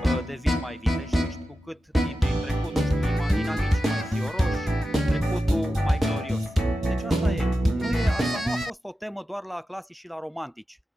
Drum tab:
CC |----------------|x---------------|----------------|----------------|
HH |----------------|--xxxxxxxxxxxxox|xxxxxxoxxxxxxxox|x-xxxxxxxxxxxxox|
SD |o--o--o-o-----o-|----o----o-oo---|----oo-----oo---|----o------oo---|
BD |o--o--o-o-----o-|o----o--o--o----|o----o--o--o----|o----o--o--o----|